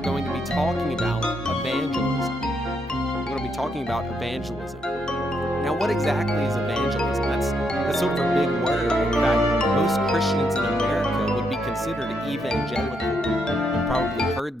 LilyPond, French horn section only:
\new Staff \with { instrumentName = "French horn section" } { \time 2/4 \key f \minor \tempo 4 = 125 << { g4 f4 | f'8 ees'8 des'4 | c'4 bes4 | c'8. aes16 g4 |
f4. r8 | aes'2 | c''2 | des''2~ |
des''2 | \key d \minor d''2 | e''2 | d''2 |
e''4 a'8 bes'8 | r2 | r2 | } \\ { r2 | r2 | r2 | r2 |
r2 | f'2~ | f'2 | f'2 |
aes'2 | a'2 | bes'2 | b'2 |
cis''4 d'4 | a'8 g'8 f'8 e'8 | d'4 f'8 a'8 | } >> }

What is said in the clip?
going to be talking about evangelism. We're going to be talking about evangelism. Now, what exactly is evangelism? That's that's sort of a big word. In fact, most Christians in America would be considered evangelical. You've probably heard